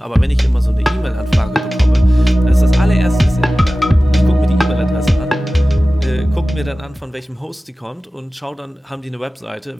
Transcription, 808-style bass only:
0.15 B1
1.79 B1
2.03 B1
2.50 B1
3.90 C#2
5.54 C#2
5.78 C#2
6.25 C#2

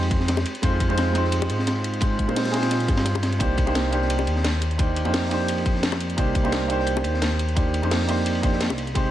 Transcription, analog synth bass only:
Already playing: F2
0.63 F2
1.50 G#2
2.28 A#2
2.88 G2
3.40 C2
4.27 D#2
5.06 F2
6.18 C2
7.04 D#2
7.83 F2
8.70 C2
8.95 C2

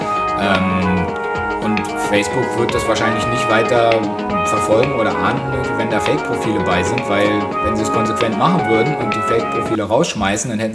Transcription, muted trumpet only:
0.02 D#5
0.44 C#5
0.82 B4
1.09 A#4
1.63 G#4
1.90 A#4
2.16 B4
2.70 C#5
2.96 D#5
4.30 D#5
4.72 C#5
5.10 B4
5.37 A#4
5.91 G#4
6.18 A#4
6.38 C#5
6.44 B4
6.98 C#5
7.51 D#5
7.78 D#5
8.59 F#5
9.01 E5
9.39 D#5
9.66 E5

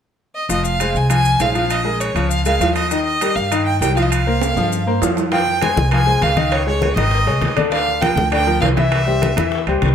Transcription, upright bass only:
0.49 F1
0.95 C2
1.40 A#1
2.15 C#2
2.60 D#2
3.36 G2
3.81 C2
4.56 G2
5.02 F2
5.76 C2
6.21 C#2
6.96 G#1
7.26 C2
7.41 D2
8.16 D2
8.61 C2
9.37 E2
9.67 C#2
9.82 C2

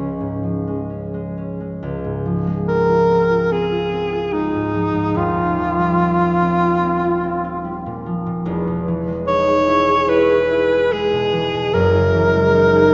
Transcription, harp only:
Already playing: C#2 G#2 F3 G#3 C#4
0.20 G#2
0.43 F3
0.67 G#3
0.90 C#4
1.14 G#3
1.37 C#4
1.60 G#3
1.83 C#2
2.04 G#2
2.25 F3
2.47 G#3
2.68 C4
2.89 F4
3.10 C4
3.31 F4
3.52 C4
3.72 F4
3.92 C4
4.13 F4
4.33 G#3
4.54 G#2
4.73 F3
4.95 G#2
5.14 D#1 D#2
5.37 A#2
5.58 F3
5.80 G3
6.00 C4
6.21 F4
6.42 C4
6.63 F4
6.84 C4
7.04 F4
7.24 C4
7.44 F4
7.64 G3
7.86 A#2
8.06 F3
8.26 A#2
8.45 E1 E2
8.67 B2
8.88 E3
9.08 G#3
9.27 D#4
9.48 G#4
9.68 E4
9.88 G#4
10.09 E4
10.30 G#4
10.51 E4
10.72 G#4
10.93 G#3
11.13 B2
11.33 E3
11.54 B2
11.74 F#1 F#2
11.95 C#3
12.15 E3
12.34 G#3
12.55 D#4
12.76 G#4

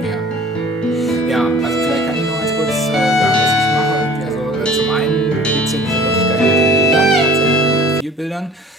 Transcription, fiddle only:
1.62 E5
2.14 E5
2.68 D5
2.94 F#5
5.88 E5
6.40 E5
6.93 G5
7.20 E5

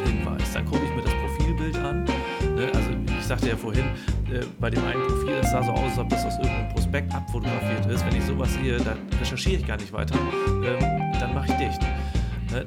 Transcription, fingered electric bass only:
0.06 D#2
0.57 D#2
1.07 C#2
1.40 A#1
1.92 C#2
2.40 D#2
2.74 A#1
3.25 G#1
3.75 G#1
4.08 G#1
4.60 A#1
5.09 D2
5.43 A#2
5.76 muted fingered electric bass stroke
5.94 A#1
6.44 G#1
6.78 F2
7.28 G#1
7.44 A#2
7.62 G#2
7.78 G2
7.96 F2
8.12 D#2
8.63 C#2
9.13 C#2
9.46 C#2
9.98 D#2
10.47 G2
10.81 D#3
11.14 muted fingered electric bass stroke
11.31 D#2
11.81 C#2
12.15 A#1

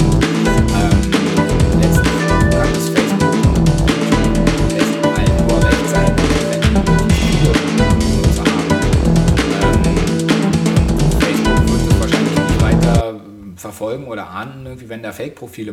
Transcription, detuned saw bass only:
Already playing: E1
0.13 B1
0.46 E1
0.91 G1
1.50 E1
1.60 E1
1.95 B1
2.30 E1
3.44 E1
3.79 B1
4.13 E1
4.58 G1
5.17 E1
5.27 E1
5.62 B1
5.95 E1
6.76 D1
6.87 E1
7.10 E1
7.45 B1
7.79 E1
8.24 G1
8.83 E1
8.93 E1
9.28 B1
9.62 E1
10.76 E1
11.12 B1
11.45 E1
11.91 G1
12.49 E1
12.60 E1
12.95 B1

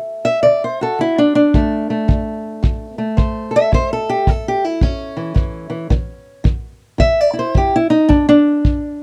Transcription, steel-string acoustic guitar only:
Already playing: D3 A3
0.25 E5
0.43 D3 D5
0.64 C5
0.81 F#4 A4
0.99 D3 E4
1.18 D4
1.35 D4
1.54 D3 A3
1.90 A3
2.08 D3
2.63 D3
2.98 A3
3.17 D3 C5
3.51 A4
3.56 E5
3.72 A2 C5
3.93 A4
4.09 G4
4.27 A2 A4
4.48 G4
4.64 E4
4.82 A2 C#4
5.17 E3
5.34 A2 E3
5.70 E3
5.90 E3
6.44 E3
6.98 E3 E5
7.21 D5
7.33 E4
7.39 C5
7.54 E3 G4
7.76 E4
7.90 D#4
8.09 D4
8.29 D4

